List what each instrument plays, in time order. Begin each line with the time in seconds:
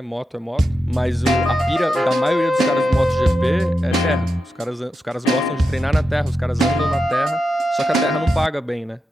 0.59 fingered electric bass F1, kick, closed hi-hat
0.93 closed hi-hat
1.25 clean electric guitar D#3 G#3 C4 F4, harmonica F5, snare, closed hi-hat
1.43 harmonica D#5, closed hi-hat
1.59 harmonica F5, closed hi-hat
1.77 harmonica D#5, closed hi-hat
1.93 harmonica F4 G#4 C5, closed hi-hat
2.11 snare
2.26 closed hi-hat
2.58 clean electric guitar D#3 G#3 C4 F4, snare, closed hi-hat
2.92 fingered electric bass F1, kick, open hi-hat
3.10 closed hi-hat
3.26 fingered electric bass F2, kick, closed hi-hat
3.44 closed hi-hat
3.60 closed hi-hat
3.77 closed hi-hat
3.91 clean electric guitar D#3 G#3 C4 F4, snare, closed hi-hat
4.11 closed hi-hat
4.27 closed hi-hat
4.60 closed hi-hat
4.93 closed hi-hat
5.10 closed hi-hat
5.25 clean electric guitar D#3 G#3 C4 F4, snare, closed hi-hat
5.44 closed hi-hat
5.60 fingered electric bass F1, kick, open hi-hat
5.77 closed hi-hat
5.93 fingered electric bass F1, kick, closed hi-hat
6.26 closed hi-hat
6.59 clean electric guitar D#3 G#3 C4 F4, harmonica F5, snare, closed hi-hat
6.77 harmonica D#5, closed hi-hat
6.93 harmonica F5, closed hi-hat
7.11 harmonica D#5, closed hi-hat
7.26 harmonica F5, closed hi-hat
7.60 closed hi-hat
7.79 snare
7.93 clean electric guitar D#3 G#3 C4 F4, snare, closed hi-hat
8.27 fingered electric bass F1, kick, open hi-hat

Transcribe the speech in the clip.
Moto é moto. Mas o, a pira da maioria dos caras do MotoGP é terra. Os caras, os caras gostam de treinar na terra, os caras andam na terra. Só que a terra não paga bem, né?